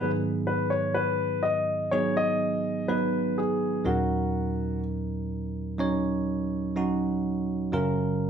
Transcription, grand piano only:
0.00 B4
0.47 B4
0.70 C#5
0.94 B4
1.43 D#5
1.91 C#5
2.17 D#5
2.88 B4
3.38 G#4
3.86 F#4

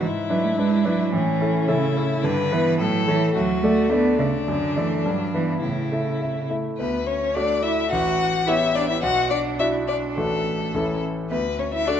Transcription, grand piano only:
0.02 G#2
0.30 D4 E4 B4
0.58 D4 E4 B4
0.85 D4 E4 B4
1.13 A2
1.41 C#4 E4 A4
1.68 C#4 E4 A4
1.97 C#4 E4 A4
2.24 G2
2.52 B3 E4 B4
2.79 A2
3.07 A3 A4 C#5
3.36 D2
3.64 A3 A4 D5
3.91 A3 A4 D5
4.19 A3 A4 D5
4.48 F#2
4.77 A3 A4 D5
5.06 G2
5.34 B3 E4 B4
5.63 A2
5.92 A3 E4 E5
6.21 A3 E4 E5
6.50 A3 E4 E5
6.80 D2
7.36 A3 F#4 D5
7.92 A1
8.47 B3 G4 C#5
9.03 B1
9.60 D4 F#4 D5
10.17 A1 D4 F#4 A4
10.74 A1 C#4 E4 A4
11.31 D2
11.87 D4 F#4 A4

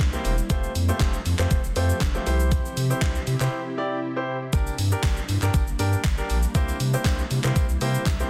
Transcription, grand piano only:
0.13 A#3 C4 E4 G4 C5
0.50 A3 C4 F4 G4 C5
0.88 A3 C4 F4 G4 C5
1.39 A3 C4 F4 G4 C5
1.76 A3 C4 F4 G4 C5
2.14 A3 C4 F4 G4 C5
2.26 E4 G4 C5
2.90 E4 G4 C5
3.41 E4 G4 C5
3.78 E4 G4 D5
4.16 E4 G4 C5
4.53 D4 G4 A#4
4.92 D4 G4 A#4
5.42 D4 G4 A#4
5.79 D4 G4 A#4
6.18 D4 G4 A#4
6.55 A#3 C4 E4 G4 C5
6.93 A#3 C4 E4 G4 C5
7.44 A#3 C4 E4 G4 C5
7.81 A#3 C4 E4 G4 C5
8.20 A#3 C4 E4 G4 C5

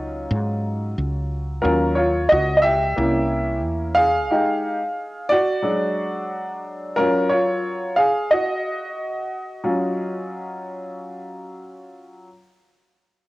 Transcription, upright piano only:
Already playing: F#3 C#4 D#4 F4
1.62 F#3 C#4 F4 A#4
1.95 F4 C#5
2.29 F#4 D#5
2.57 D#5
2.62 G4 E5
2.96 A#3 C#4 E4
3.95 G#4 F5
4.30 G#3 D#4 G4
5.29 F#4 D5
5.62 F#3 G#3 D4
6.96 F#3 C#4 F4 A#4
7.30 F4 C#5
7.96 G#4 F5
8.31 F#4 D#5
9.64 F#3 C#4 F4

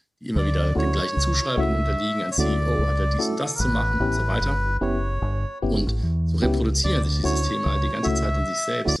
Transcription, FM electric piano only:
0.75 A3 C#4 E4 F#4
1.41 E4 F#4
1.57 A3 C#4 E4 F#4
2.38 A3 C#4 E4 F#4
2.62 E4 F#4
3.19 A3 C#4 E4 F#4
3.44 E4 F#4
4.00 B3 C#4 E4 G4
4.66 E4 G4
4.81 B3 C#4 E4 G4
5.62 B3 C#4 E4 G4
5.86 E4 G4
6.42 B3 C#4 E4 G4
6.67 E4 G4
7.23 A3 C#4 E4 F#4
7.89 E4 F#4
8.03 A3 C#4 E4 F#4
8.85 A3 C#4 E4 F#4

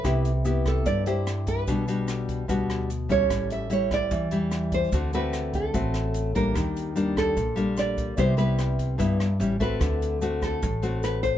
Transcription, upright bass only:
0.05 C2
0.86 G2
1.68 B1
2.49 D2
3.30 A1
4.11 E2
4.92 D2
5.74 A1
6.55 D#2
7.37 A#1
8.18 C2
8.99 G2
9.40 A1
9.80 D2
10.63 A1

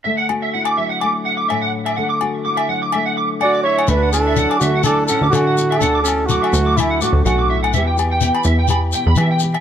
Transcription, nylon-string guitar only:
0.05 D3 A3
0.30 F#4
0.55 E4
0.78 F#3
1.03 A3
1.50 A2
1.98 D3 A3
2.22 F#4
2.46 E4
2.69 F#3
2.95 A3
3.40 muted nylon-string guitar stroke
3.88 D3 F#4
4.13 E4
4.37 F#3
4.62 A3
4.86 E4
5.09 A2
5.34 E4
5.58 E4
5.81 D3 F#4
6.07 E4
6.30 F#3
6.55 A3
6.79 A3
7.01 A2
7.27 E4
7.51 E4
7.75 E3 B3 E4 G4
7.98 G4
8.22 B3
8.45 E4
8.69 G4
8.94 B2
9.19 G4
9.43 G4

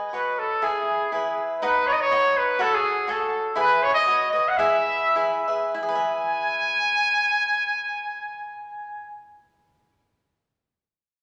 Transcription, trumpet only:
0.14 B4
0.39 A4
0.64 G#4
1.14 G#4
1.61 B4
1.87 C#5
1.93 D#5
2.01 C#5
2.37 B4
2.62 A4
2.74 G#4
3.11 A4
3.59 B4
3.83 C#5
3.94 D#5
4.31 D#5
4.49 F#5
4.57 E5
5.76 G#5

